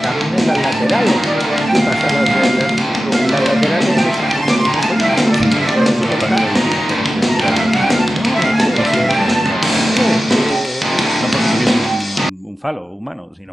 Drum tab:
CC |----------------|----------------|----------------|----------------|
RD |b---b---b---b---|b---b---b---b---|b---b---b-------|b---b---b---b---|
SD |----o-------o---|----o-------o---|----o-------o-o-|----o-------o---|
FT |----------------|----------------|----------------|----------------|
BD |o-o---ooo-o---o-|--o---ooo-o---oo|o-o---ooo-o-----|--o---ooo-o---oo|

CC |----------------|----------------|----------------|x-x-x-x-x-x-x-x-|
RD |b---b---b---b---|b---b---b---b---|b---b---b-------|----------------|
SD |----o-------o---|----o-------o---|----o-------o---|--------o-------|
FT |----------------|----------------|--------------o-|----------------|
BD |o-o---ooo-o---o-|--o---ooo-o---oo|o-o---ooo-o-----|o---o---------o-|

CC |x-x-x-x-x-x-x-x-|
RD |----------------|
SD |--------o-------|
FT |----------------|
BD |o---o---------o-|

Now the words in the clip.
también en las laterales. ¿Qué pasa? ¿Las, de las laterales eso no, no cuenta? ¿no? Sí, eso, eso también lo dijimos, que era, era divertido no, es que, los símbolos en laterales. Claro, es que... No porque tuviese un, un falo humano, sino...